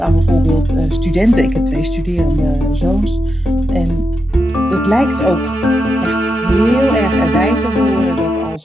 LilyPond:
<<
  \new Staff \with { instrumentName = "Glockenspiel" } { \time 5/4 \key d \dorian \tempo 4 = 140 r1 r4 | r1 r4 | r8 d'''16 f'''2~ f'''16 g'''4 f'''4~ | f'''2 r2. | }
  \new Staff \with { instrumentName = "Felt piano" } { \time 5/4 \key d \dorian e'8 c'8 d'8 c'8 e'4 c'8 c'8 e'4 | e'8 c'8 d'8 c'8 e'4 c'8 c'8 e'4 | f'8 c'8 d'8 c'8 d'4 c'8 c'8 e'4 | f'8 c'8 d'8 c'8 d'4 c'8 c'8 e'4 | }
  \new Staff \with { instrumentName = "Viola" } { \time 5/4 \key d \dorian r1 r4 | r1 r4 | a1~ a4~ | a1~ a4 | }
  \new Staff \with { instrumentName = "Upright bass" } { \clef bass \time 5/4 \key d \dorian f,,1~ f,,4 | e,,1~ e,,4 | d,1~ d,4 | d,1~ d,4 | }
>>